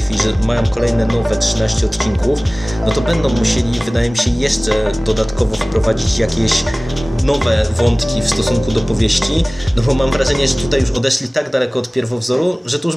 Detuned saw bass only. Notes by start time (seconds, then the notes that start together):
Already playing: G1
0.13 A1
0.20 G1
0.65 A1
2.00 C2
2.23 A1
2.45 A1
4.26 E1
5.61 G1
5.84 E1
6.06 E1
7.42 E2
7.87 F1
9.22 G1
9.45 F1
9.67 F1